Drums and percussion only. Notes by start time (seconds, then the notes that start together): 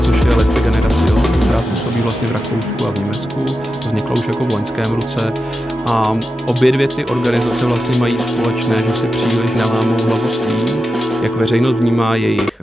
0.04 closed hi-hat, ride, tambourine
0.13 snare, closed hi-hat
0.22 kick, closed hi-hat, ride
0.31 snare
0.39 kick, closed hi-hat, ride, tambourine
0.48 snare
0.56 snare, closed hi-hat, ride
0.64 snare, closed hi-hat
0.73 open hi-hat, ride, tambourine
0.90 snare, closed hi-hat, open hi-hat
0.99 snare, closed hi-hat, tambourine
1.07 kick, closed hi-hat, ride, tambourine
1.16 snare, open hi-hat
1.24 snare, closed hi-hat
1.33 kick, snare, ride, tambourine
1.41 snare, closed hi-hat, open hi-hat, tambourine
1.50 snare, closed hi-hat, open hi-hat
1.58 closed hi-hat
1.76 closed hi-hat, tambourine
1.93 closed hi-hat
2.10 closed hi-hat, tambourine
2.27 closed hi-hat
2.36 tambourine
2.44 closed hi-hat, tambourine
2.62 closed hi-hat
2.79 closed hi-hat, tambourine
2.88 closed hi-hat
2.96 closed hi-hat
3.13 closed hi-hat, tambourine
3.30 closed hi-hat
3.47 closed hi-hat, tambourine
3.64 closed hi-hat
3.73 closed hi-hat, tambourine
3.82 closed hi-hat, tambourine
3.99 closed hi-hat
4.16 closed hi-hat, tambourine
4.25 closed hi-hat
4.33 closed hi-hat
4.50 closed hi-hat, tambourine
4.67 closed hi-hat
4.84 closed hi-hat, tambourine
5.01 closed hi-hat
5.10 tambourine
5.18 closed hi-hat, tambourine
5.36 closed hi-hat
5.53 closed hi-hat, tambourine
5.62 closed hi-hat
5.70 closed hi-hat
5.87 closed hi-hat, tambourine
6.04 closed hi-hat
6.22 closed hi-hat, tambourine
6.39 closed hi-hat
6.48 closed hi-hat, tambourine
6.56 closed hi-hat, tambourine
6.73 closed hi-hat
6.90 closed hi-hat, tambourine
6.99 closed hi-hat
7.07 closed hi-hat, ride
7.24 closed hi-hat, ride, tambourine
7.34 snare
7.41 closed hi-hat, open hi-hat
7.51 snare
7.59 closed hi-hat, ride, tambourine
7.68 snare
7.76 closed hi-hat, ride
7.84 ride, tambourine
7.93 closed hi-hat, ride, tambourine
8.10 closed hi-hat, ride
8.19 snare
8.27 closed hi-hat, ride, tambourine
8.35 snare, closed hi-hat
8.44 closed hi-hat, ride
8.61 closed hi-hat, ride, tambourine
8.70 snare
8.78 closed hi-hat, ride
8.87 snare
8.95 closed hi-hat, ride, tambourine
9.13 closed hi-hat, ride
9.22 snare, closed hi-hat, tambourine
9.30 closed hi-hat, ride, tambourine
9.47 closed hi-hat, ride
9.56 snare
9.64 closed hi-hat, ride, tambourine
9.73 snare, closed hi-hat
9.81 closed hi-hat, ride
9.98 closed hi-hat, ride, tambourine
10.07 snare
10.16 closed hi-hat, open hi-hat
10.24 snare
10.33 closed hi-hat, ride, tambourine
10.41 snare
10.50 closed hi-hat, ride
10.59 ride, tambourine
10.67 closed hi-hat, ride, tambourine
10.84 closed hi-hat, ride
10.93 snare
11.01 closed hi-hat, ride, tambourine
11.10 snare, closed hi-hat
12.39 snare